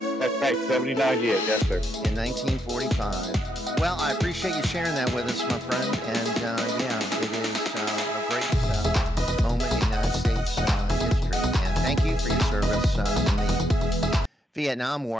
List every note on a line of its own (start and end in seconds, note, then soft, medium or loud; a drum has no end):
0.00 1.58 A3 medium
0.00 1.58 C#4 medium
0.00 1.58 E4 medium
0.00 1.58 B4 medium
0.00 1.58 C#5 medium
0.21 0.42 C#5 medium
0.53 0.81 B4 loud
0.53 0.81 B4 medium
0.75 reverse cymbal medium
0.97 1.17 A4 medium
1.29 1.50 G#4 loud
1.29 1.50 G#4 medium
1.61 8.05 G#3 medium
1.61 8.05 B3 medium
1.61 8.05 E4 medium
1.61 1.82 G#4 medium
1.61 8.05 B4 medium
1.61 1.82 E5 medium
1.61 8.05 E5 medium
1.61 kick loud
1.61 snare soft
1.61 closed hi-hat medium
1.61 tambourine soft
1.61 riser medium
1.72 closed hi-hat medium
1.72 tambourine soft
1.83 open hi-hat loud
1.94 2.14 G#4 medium
1.94 2.14 E5 loud
1.94 closed hi-hat medium
1.94 tambourine medium
2.05 kick loud
2.05 snare soft
2.05 closed hi-hat medium
2.05 tambourine soft
2.15 closed hi-hat medium
2.15 tambourine soft
2.26 2.54 B4 medium
2.26 2.54 D#5 medium
2.26 open hi-hat loud
2.37 closed hi-hat medium
2.37 tambourine medium
2.48 kick loud
2.48 snare medium
2.48 closed hi-hat medium
2.48 tambourine soft
2.59 closed hi-hat medium
2.59 tambourine soft
2.69 2.90 G#4 medium
2.69 2.90 E5 medium
2.69 open hi-hat loud
2.80 open hi-hat medium
2.80 tambourine medium
2.91 kick loud
2.91 snare medium
2.91 closed hi-hat medium
2.91 tambourine soft
3.02 3.22 D#5 medium
3.02 3.22 F#5 loud
3.02 closed hi-hat medium
3.02 tambourine soft
3.12 open hi-hat loud
3.23 closed hi-hat medium
3.23 tambourine medium
3.34 3.55 D#5 medium
3.34 3.55 F#5 loud
3.34 kick loud
3.34 snare medium
3.34 closed hi-hat medium
3.34 tambourine soft
3.45 closed hi-hat medium
3.45 tambourine soft
3.56 open hi-hat loud
3.66 3.87 D#5 medium
3.66 3.87 F#5 loud
3.66 closed hi-hat medium
3.66 tambourine medium
3.77 kick loud
3.77 snare medium
3.77 closed hi-hat medium
3.77 tambourine soft
3.88 closed hi-hat medium
3.88 tambourine soft
3.99 4.26 G#4 medium
3.99 4.26 E5 medium
3.99 open hi-hat loud
4.10 closed hi-hat medium
4.10 tambourine medium
4.20 kick loud
4.20 snare medium
4.20 closed hi-hat medium
4.20 tambourine soft
4.31 closed hi-hat medium
4.31 tambourine soft
4.42 4.63 D#5 medium
4.42 4.63 F#5 loud
4.42 open hi-hat loud
4.53 closed hi-hat medium
4.53 tambourine medium
4.64 kick loud
4.64 snare medium
4.64 closed hi-hat medium
4.64 tambourine soft
4.74 4.95 E5 medium
4.74 4.95 G#5 loud
4.74 closed hi-hat medium
4.74 tambourine soft
4.85 open hi-hat loud
4.96 closed hi-hat medium
4.96 tambourine medium
5.07 5.27 G#4 medium
5.07 5.27 E5 medium
5.07 kick loud
5.07 snare medium
5.07 closed hi-hat medium
5.07 tambourine medium
5.18 closed hi-hat soft
5.18 tambourine soft
5.28 snare medium
5.28 open hi-hat loud
5.39 5.60 G#4 medium
5.39 5.60 E5 medium
5.39 closed hi-hat medium
5.39 tambourine medium
5.50 kick loud
5.50 snare medium
5.50 closed hi-hat medium
5.50 tambourine medium
5.61 closed hi-hat medium
5.61 tambourine soft
5.71 5.91 B4 medium
5.71 5.91 D#5 medium
5.71 snare medium
5.71 open hi-hat loud
5.82 closed hi-hat soft
5.82 tambourine medium
5.93 6.14 G#4 medium
5.93 6.14 E5 loud
5.93 kick loud
5.93 snare medium
5.93 closed hi-hat medium
5.93 tambourine medium
6.04 closed hi-hat medium
6.04 tambourine soft
6.15 snare medium
6.15 open hi-hat loud
6.25 6.46 G#4 medium
6.25 6.46 E5 medium
6.25 open hi-hat medium
6.25 tambourine medium
6.36 kick loud
6.36 snare medium
6.36 closed hi-hat medium
6.36 tambourine medium
6.47 closed hi-hat medium
6.47 tambourine soft
6.58 6.78 B4 medium
6.58 6.78 D#5 medium
6.58 snare medium
6.58 open hi-hat loud
6.69 closed hi-hat medium
6.69 tambourine medium
6.79 7.00 G#4 medium
6.79 7.00 E5 loud
6.79 kick loud
6.79 snare medium
6.79 closed hi-hat medium
6.79 tambourine medium
6.90 snare medium
6.90 closed hi-hat soft
6.90 tambourine soft
7.01 snare medium
7.01 open hi-hat loud
7.12 7.21 G#4 medium
7.12 7.21 E5 loud
7.12 snare medium
7.12 tambourine medium
7.22 7.43 G#4 medium
7.22 7.43 E5 loud
7.22 kick loud
7.22 snare loud
7.22 closed hi-hat medium
7.22 tambourine medium
7.33 snare medium
7.33 closed hi-hat medium
7.33 tambourine soft
7.44 snare loud
7.44 open hi-hat loud
7.55 7.64 G#4 medium
7.55 7.64 E5 medium
7.55 snare medium
7.55 closed hi-hat medium
7.55 tambourine medium
7.66 7.86 G#4 medium
7.66 7.86 E5 loud
7.66 kick loud
7.66 snare loud
7.66 closed hi-hat medium
7.66 tambourine medium
7.77 snare medium
7.77 closed hi-hat medium
7.77 tambourine soft
7.87 8.07 G#4 medium
7.87 8.07 E5 loud
7.87 snare loud
7.87 open hi-hat loud
7.98 snare loud
7.98 closed hi-hat medium
7.98 tambourine medium
8.09 8.29 G#4 medium
8.09 8.29 E5 loud
8.30 8.50 G#4 medium
8.30 8.50 E5 loud
8.30 snare medium
8.41 snare loud
8.52 14.25 E3 medium
8.52 14.25 G#3 medium
8.52 14.25 B3 medium
8.52 8.73 G#4 medium
8.52 14.25 G#4 medium
8.52 14.25 B4 medium
8.52 8.73 E5 loud
8.52 kick loud
8.52 closed hi-hat loud
8.52 crash loud
8.52 tambourine medium
8.52 sub drop medium
8.63 8.71 E1 medium
8.63 closed hi-hat medium
8.63 tambourine soft
8.74 open hi-hat loud
8.84 8.93 E1 medium
8.84 9.05 G#4 medium
8.84 9.05 E5 loud
8.84 closed hi-hat medium
8.84 tambourine medium
8.95 kick loud
8.95 clap loud
8.95 closed hi-hat loud
8.95 tambourine medium
9.06 closed hi-hat medium
9.06 tambourine soft
9.17 9.25 E1 loud
9.17 9.44 B4 medium
9.17 9.44 D#5 loud
9.17 9.44 D#5 medium
9.17 open hi-hat loud
9.28 9.36 E1 medium
9.28 tambourine medium
9.38 kick loud
9.38 closed hi-hat loud
9.38 tambourine medium
9.49 9.57 E1 medium
9.49 closed hi-hat medium
9.49 tambourine soft
9.60 9.81 G#4 medium
9.60 9.81 E5 medium
9.60 open hi-hat loud
9.71 9.79 B1 medium
9.71 open hi-hat medium
9.71 tambourine medium
9.82 kick loud
9.82 clap loud
9.82 closed hi-hat loud
9.82 tambourine medium
9.92 10.13 D#5 medium
9.92 10.13 F#5 loud
9.92 10.13 F#5 medium
9.92 closed hi-hat medium
9.92 tambourine soft
10.03 10.11 E1 loud
10.03 open hi-hat loud
10.14 10.22 E1 medium
10.14 closed hi-hat medium
10.14 tambourine medium
10.25 10.45 D#5 medium
10.25 10.45 F#5 loud
10.25 kick loud
10.25 closed hi-hat loud
10.25 tambourine soft
10.36 10.44 E1 medium
10.36 closed hi-hat medium
10.36 tambourine soft
10.46 open hi-hat loud
10.57 10.65 E1 medium
10.57 10.78 D#5 medium
10.57 10.78 F#5 loud
10.57 closed hi-hat medium
10.57 tambourine medium
10.68 kick loud
10.68 clap loud
10.68 closed hi-hat loud
10.68 tambourine medium
10.79 closed hi-hat medium
10.79 tambourine soft
10.89 10.98 E1 loud
10.89 11.17 G#4 medium
10.89 11.17 E5 loud
10.89 11.17 E5 medium
10.89 open hi-hat loud
11.00 11.08 E1 medium
11.00 closed hi-hat medium
11.00 tambourine medium
11.11 kick loud
11.11 closed hi-hat loud
11.11 tambourine medium
11.22 11.30 E1 medium
11.22 closed hi-hat medium
11.22 tambourine soft
11.33 11.53 D#5 medium
11.33 11.53 F#5 loud
11.33 11.53 F#5 medium
11.33 open hi-hat loud
11.44 11.52 B1 medium
11.44 closed hi-hat medium
11.44 tambourine medium
11.54 kick loud
11.54 clap loud
11.54 closed hi-hat medium
11.54 tambourine soft
11.65 11.86 E5 medium
11.65 11.86 G#5 loud
11.65 closed hi-hat medium
11.65 tambourine soft
11.76 11.84 E1 loud
11.76 open hi-hat loud
11.87 11.95 E1 medium
11.87 closed hi-hat medium
11.87 tambourine medium
11.97 12.18 G#4 medium
11.97 12.18 E5 loud
11.97 kick loud
11.97 closed hi-hat medium
11.97 tambourine medium
12.08 12.16 E1 medium
12.08 closed hi-hat medium
12.08 tambourine soft
12.19 open hi-hat loud
12.30 12.38 E1 medium
12.30 12.50 G#4 medium
12.30 12.50 E5 loud
12.30 tambourine medium
12.41 kick loud
12.41 clap loud
12.41 closed hi-hat medium
12.41 tambourine medium
12.52 closed hi-hat medium
12.52 tambourine soft
12.62 12.70 E1 loud
12.62 12.90 B4 medium
12.62 12.90 D#5 loud
12.62 open hi-hat loud
12.73 12.81 E1 medium
12.73 closed hi-hat medium
12.73 tambourine medium
12.84 kick loud
12.84 closed hi-hat medium
12.84 tambourine medium
12.95 13.03 E1 medium
12.95 closed hi-hat medium
12.95 tambourine soft
13.05 13.26 G#4 medium
13.05 13.26 E5 loud
13.05 13.26 E5 medium
13.05 open hi-hat loud
13.16 13.24 B1 medium
13.16 open hi-hat medium
13.16 tambourine medium
13.27 kick loud
13.27 clap loud
13.27 closed hi-hat medium
13.27 tambourine medium
13.38 13.58 D#5 medium
13.38 13.58 F#5 loud
13.38 closed hi-hat medium
13.38 tambourine soft
13.49 13.57 E1 medium
13.49 open hi-hat loud
13.59 13.67 E1 medium
13.59 closed hi-hat medium
13.59 tambourine medium
13.70 13.91 G#4 medium
13.70 13.91 E5 loud
13.70 kick loud
13.70 closed hi-hat medium
13.70 tambourine medium
13.81 13.89 E1 medium
13.81 closed hi-hat soft
13.81 tambourine soft
13.92 open hi-hat loud
14.02 14.11 E1 medium
14.02 14.23 G#4 medium
14.02 14.23 E5 loud
14.02 closed hi-hat medium
14.02 tambourine medium
14.13 kick loud
14.13 clap loud
14.13 closed hi-hat medium
14.13 tambourine medium